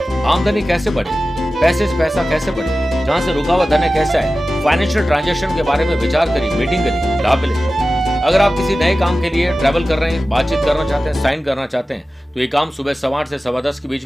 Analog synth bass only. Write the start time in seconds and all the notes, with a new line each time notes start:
0.08 C2
0.59 G1
1.11 F1
1.61 C2
2.14 E1
2.66 C2
3.16 F1
3.68 B1
3.94 G#1
4.20 G1
4.71 D2
5.23 F1
5.73 C2
6.25 A#1
6.51 A1
6.77 A#1
7.02 C2
7.27 D2
7.78 A1
8.30 G1
8.81 D2
9.32 C2
9.57 G1
9.84 B1
10.10 C2
10.36 A1
10.62 G1
10.88 B1
11.13 C#2
11.28 C#2